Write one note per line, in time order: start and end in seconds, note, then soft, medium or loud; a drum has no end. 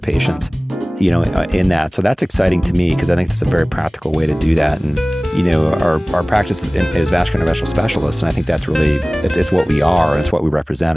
0.00 0.13 G#2 medium
0.13 0.25 C3 medium
0.13 0.24 G#3 medium
0.13 0.24 A#3 medium
0.13 0.24 C4 medium
0.13 0.25 D#4 medium
0.13 0.25 F4 medium
0.24 0.40 D3 medium
0.24 closed hi-hat soft
0.41 0.52 D#3 loud
0.53 0.69 C3 medium
0.53 closed hi-hat soft
0.69 0.78 G#3 medium
0.69 0.79 A#3 medium
0.69 0.79 C4 medium
0.69 0.79 D4 medium
0.69 0.80 F4 medium
0.69 closed hi-hat soft
0.79 0.95 G#3 medium
0.79 0.95 A#3 medium
0.79 0.95 C4 medium
0.79 0.95 D4 medium
0.79 0.96 F4 medium
0.79 closed hi-hat soft
1.08 1.23 A#2 medium
1.08 closed hi-hat soft
1.24 1.35 D3 medium
1.24 1.62 G#3 medium
1.24 1.62 A#3 medium
1.24 1.62 C4 medium
1.24 1.62 D4 medium
1.24 1.63 G#4 medium
1.24 closed hi-hat soft
1.36 1.51 E3 medium
1.36 closed hi-hat soft
1.51 1.63 F3 loud
1.64 1.74 D3 medium
1.64 closed hi-hat soft
1.80 closed hi-hat soft
1.91 closed hi-hat soft
2.19 closed hi-hat soft
2.34 2.46 F3 medium
2.46 2.62 E3 medium
2.46 2.61 G3 medium
2.46 2.61 A3 medium
2.46 2.61 C4 medium
2.46 2.62 D4 soft
2.46 2.62 E4 medium
2.46 closed hi-hat soft
2.63 2.74 F3 loud
2.74 2.89 D3 medium
2.74 closed hi-hat soft
2.89 3.00 C#3 loud
2.89 3.01 F3 medium
2.89 3.01 A3 medium
2.89 3.01 C4 medium
2.89 3.01 D4 medium
2.89 3.01 E4 medium
2.89 closed hi-hat soft
3.01 3.16 C3 medium
3.01 closed hi-hat soft
3.17 3.27 E2 soft
3.28 3.44 A2 medium
3.28 closed hi-hat soft
3.44 3.55 C3 loud
3.44 3.56 F3 medium
3.44 3.56 G#3 medium
3.44 3.57 B3 medium
3.44 3.56 D4 medium
3.44 3.57 G4 medium
3.44 closed hi-hat soft
3.56 3.71 B2 medium
3.56 closed hi-hat soft
3.72 3.79 G#2 medium
3.86 closed hi-hat soft
4.02 closed hi-hat medium
4.13 4.40 C2 medium
4.13 kick soft
4.13 ride medium
4.29 4.39 A3 medium
4.29 4.40 D4 medium
4.29 4.40 E4 medium
4.29 4.40 G4 medium
4.40 4.67 D2 medium
4.40 kick soft
4.40 hi-hat pedal medium
4.40 ride medium
4.56 4.67 A3 medium
4.56 4.67 D4 medium
4.56 4.68 E4 medium
4.56 4.68 G4 medium
4.56 ride medium
4.68 4.95 G2 medium
4.68 kick soft
4.96 5.23 C2 medium
4.96 5.22 B4 loud
4.96 kick soft
4.96 hi-hat pedal medium
4.96 ride medium
5.12 ride soft
5.23 5.51 E2 medium
5.23 5.50 A4 medium
5.23 kick soft
5.23 ride medium
5.49 5.79 G2 medium
5.49 6.22 G4 medium
5.49 kick soft
5.49 hi-hat pedal medium
5.49 ride medium
5.68 5.79 C4 medium
5.68 5.79 C#4 medium
5.68 5.79 F4 medium
5.68 5.79 G4 medium
5.79 6.06 F2 medium
5.79 kick soft
5.79 ride medium
6.07 6.34 D#2 medium
6.07 6.33 C4 medium
6.07 6.35 C#4 medium
6.07 6.34 F4 medium
6.07 6.35 A4 medium
6.07 kick soft
6.07 hi-hat pedal soft
6.07 ride medium
6.24 kick medium
6.35 6.50 D2 medium
6.35 6.76 C4 medium
6.35 6.76 E4 medium
6.35 6.77 F4 medium
6.35 6.77 A4 medium
6.35 ride medium
6.51 muted upright bass stroke soft
6.63 6.90 C#2 medium
6.63 kick soft
6.63 hi-hat pedal medium
6.63 ride medium
6.79 6.90 C4 medium
6.79 6.90 E4 medium
6.79 6.90 F4 medium
6.79 6.91 A4 medium
6.79 6.94 C5 medium
6.91 7.18 C2 medium
6.91 7.05 B4 loud
6.91 kick soft
6.91 ride medium
7.06 7.32 A4 medium
7.06 kick medium
7.06 ride medium
7.18 7.46 A1 medium
7.18 hi-hat pedal medium
7.37 7.73 G#4 medium
7.46 7.73 A#1 medium
7.46 kick soft
7.46 ride medium
7.63 7.89 C4 medium
7.63 7.90 C#4 medium
7.63 7.90 F4 medium
7.63 7.90 G#4 medium
7.75 8.02 G1 medium
7.75 kick soft
7.75 hi-hat pedal soft
7.75 ride medium
7.91 8.28 B3 medium
7.91 8.28 C#4 medium
7.91 8.29 E4 medium
7.91 8.29 G4 medium
7.91 ride medium
8.02 8.29 A1 medium
8.02 kick soft
8.30 8.57 B1 medium
8.30 hi-hat pedal medium
8.30 ride medium
8.47 ride soft
8.58 8.85 C2 medium
8.58 kick soft
8.58 ride medium
8.74 9.04 C5 medium
8.74 kick medium
8.85 9.13 D2 medium
8.85 hi-hat pedal medium
8.85 ride medium
9.02 9.39 A#3 medium
9.02 9.40 C4 medium
9.02 9.40 D#4 medium
9.02 9.40 F4 medium
9.02 9.13 D#5 medium
9.02 kick soft
9.02 ride soft
9.13 9.40 D#2 medium
9.13 9.21 D5 medium
9.13 kick soft
9.13 ride medium
9.30 9.56 C5 medium
9.30 kick medium
9.30 ride medium
9.41 9.68 F2 medium
9.41 hi-hat pedal medium
9.58 9.63 A#4 medium
9.69 9.97 A#2 medium
9.69 9.99 G#4 medium
9.69 kick soft
9.69 ride medium
9.86 kick medium
9.97 10.13 G#2 medium
9.97 10.31 C5 medium
9.97 hi-hat pedal medium
9.97 ride medium
10.14 10.24 G#3 medium
10.14 10.25 C4 medium
10.14 10.25 D4 medium
10.14 10.25 F4 medium
10.14 muted upright bass stroke soft
10.14 ride soft
10.24 10.31 E2 medium
10.24 kick soft
10.24 ride medium